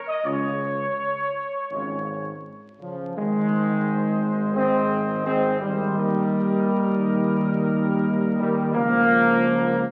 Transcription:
0.07 D#5
0.25 C#2 C#3 G#3 C#4 F4 C#5
1.71 G#1 C#3 G#3 C#4 F4
2.80 C#3 F3
3.16 G#1 D#3 G#3 C5 D#5
4.55 G#3 C4 C5 D#5
5.25 G#3 C4 C5 D#5
5.60 D#3 G3
5.96 D#2 A#4 D#5
8.39 D#3 G3
8.74 C#2 F3 A#3 A#4 F5

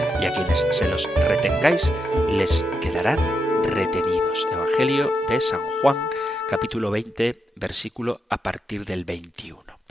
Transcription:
0.03 B2 D3 C#4 F#4, bodhran
0.10 G5, bodhran
0.15 F#5
0.26 D3 C#4 F#4 F#5
0.36 C#5 F#5, bodhran
0.48 B2 D3 A3 G4 B4, bodhran
0.71 bodhran
0.76 B2 D3 A3 G4
0.82 C#5, bodhran
0.93 D3 A3 G4, bodhran
1.04 C#5, bodhran
1.16 B2 D3 A3 G4 D5, bodhran
1.38 B2 D3 A3 G4, bodhran
1.49 E5, bodhran
1.61 D3 A3 G4
1.71 D5, bodhran
1.83 C#3 B3 E4 A4, bodhran
2.05 bodhran
2.11 C#3 B3 E4 A4
2.17 bodhran
2.27 B3 E4 A4, bodhran
2.39 bodhran
2.49 C#3 B3 E4 A4, bodhran
2.72 C#3 B3 E4 A4, bodhran
2.84 bodhran
2.95 B3 E4 A4
3.06 bodhran
3.14 C#3 A4, bodhran
3.19 B3 E4 A4
3.25 A4

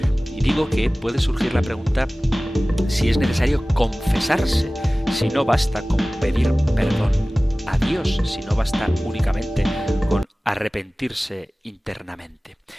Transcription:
0.03 E4, kick, closed hi-hat
0.18 A4, closed hi-hat
0.26 open hi-hat
0.40 E1, closed hi-hat
0.49 G5, snare, closed hi-hat
0.58 D5
0.72 G3 D4 E4 F#4 A4, kick, open hi-hat
0.86 A1, cross-stick
0.95 closed hi-hat
1.09 closed hi-hat
1.18 kick, open hi-hat
1.41 snare, closed hi-hat
1.55 E2 G3 D4 E4 F#4 A4
1.64 open hi-hat
1.86 kick, closed hi-hat
2.01 closed hi-hat
2.09 open hi-hat
2.24 E1, closed hi-hat
2.32 snare, closed hi-hat
2.47 cross-stick
2.55 G3 D4 E4 F#4 A4, kick, open hi-hat
2.69 A1, cross-stick
2.78 G3 D4 E4 F#4 A4, closed hi-hat
2.92 closed hi-hat
3.01 E2 G3 D4 E4 F#4 A4, kick, open hi-hat
3.15 G3 D4 E4 F#4 A4
3.24 snare, closed hi-hat
3.38 kick
3.47 A1, open hi-hat
3.70 kick, closed hi-hat
3.84 closed hi-hat
3.93 open hi-hat
4.07 A1, closed hi-hat
4.16 snare, closed hi-hat
4.38 C4 G4 A4 B4 D5, kick, open hi-hat
4.53 D2, cross-stick
4.61 closed hi-hat
4.75 closed hi-hat
4.84 kick, open hi-hat
5.07 snare, closed hi-hat
5.21 A2 C4 G4 A4 B4 D5
5.30 open hi-hat
5.53 kick, closed hi-hat
5.67 closed hi-hat
5.76 open hi-hat
5.90 A1, closed hi-hat
5.99 snare, closed hi-hat
6.13 cross-stick, open hi-hat
6.22 C4 G4 A4 B4 D5, kick, open hi-hat
6.36 D2, cross-stick
6.45 C4 G4 A4 B4 D5, closed hi-hat
6.59 closed hi-hat
6.67 A2 C4 G4 A4 B4 D5, kick, open hi-hat
6.82 C4 G4 A4 B4 D5, snare
6.90 snare, closed hi-hat
7.05 E1, kick
7.13 A2, open hi-hat
7.36 kick, closed hi-hat, cabasa
7.50 closed hi-hat
7.59 open hi-hat, cabasa
7.73 E1, closed hi-hat, cabasa
7.82 snare, closed hi-hat, cabasa
8.05 G3 D4 E4 F#4 A4, kick, open hi-hat, cabasa
8.19 A1, cross-stick, cabasa
8.28 closed hi-hat, cabasa
8.42 closed hi-hat
8.50 kick, open hi-hat, cabasa
8.65 cabasa
8.74 snare, closed hi-hat, cabasa
8.88 E2 G3 D4 E4 F#4 A4
8.96 open hi-hat, cabasa
9.10 cabasa
9.19 kick, closed hi-hat, cabasa
9.33 closed hi-hat
9.42 open hi-hat, cabasa
9.56 E1, closed hi-hat, cabasa
9.65 snare, closed hi-hat, cabasa
9.79 cross-stick
9.88 G3 D4 E4 F#4 A4, kick, open hi-hat, cabasa
10.02 A1, cross-stick, cabasa
10.11 G3 D4 E4 F#4 A4, closed hi-hat, cabasa

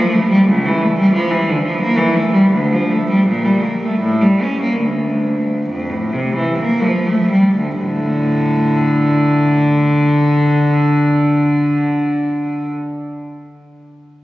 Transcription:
Already playing: F3
0.14 A3
0.31 G3
0.48 C#2
0.66 E3
0.81 A3
0.99 G3
1.13 F3
1.31 E3
1.49 D3
1.64 F3
1.81 A#3
1.97 E3
2.15 A3
2.34 G3
2.53 D2
2.73 F3
2.91 A3
3.10 G3
3.27 A#2
3.44 G3
3.63 A#3
3.83 A3
3.99 A2
4.21 G3
4.43 C#4
4.61 A#3
4.81 D2
5.69 F2
5.90 A2
6.13 C3
6.35 E3
6.59 A#3
6.82 F3
7.07 A3
7.31 G3
7.55 D2
7.78 A2 D3

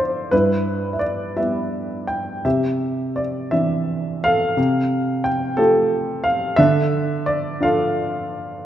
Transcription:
Already playing: D3 D4 E4 F4 A4 C5 D5 E5 F5
0.31 G2 E4 B4
0.93 E5
0.99 D5
1.36 G3 B3 E4 E5
2.07 G5
2.45 C3 G4 E5
3.16 D5
3.51 E3 C4 D4 E5
4.24 A4 F5
4.57 C3
5.24 G5
5.57 A3 F4 G4 A4
6.24 F5
6.56 D3 A4 E5
7.26 D5
7.60 D4 F4 A4 F5

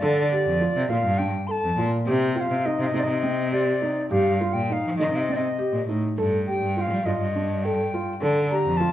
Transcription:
0.00 D3 A4 D5
0.32 G4
0.46 F2
0.61 F4
0.76 C3
0.89 A#2 F4 F5
1.05 G2
1.18 D4 G5
1.47 A4 C6
1.51 A5
1.64 F2
1.78 A#2 F4
2.07 C3 G4
2.35 F4 G5
2.41 F5
2.51 C3
2.65 D#4 D#5
2.79 C3 F5
2.87 D#5
2.94 C3 D#4
3.00 D5
3.04 C3 D#5
3.23 C4
3.52 G4 D5
3.82 D#4
4.10 G2 G4 F5
4.41 F4
4.53 A#2 G5
4.69 D#4 F5 G5
4.84 F3
4.98 D#3 D#4 D#5
5.13 C3 F5
5.19 D#5
5.29 C4 D5
5.36 D#5
5.58 G4
5.73 A#2
5.87 A2 D#4
6.17 G2 A4
6.47 G4 G5
6.62 G2
6.76 F4 G5
6.81 F5
6.92 G3
7.06 G2 F4 D#5
7.22 G2
7.35 D4
7.64 A4 G5
7.94 F4
8.22 D3 A4
8.50 G4 A#5
8.65 F2
8.77 F4 A5

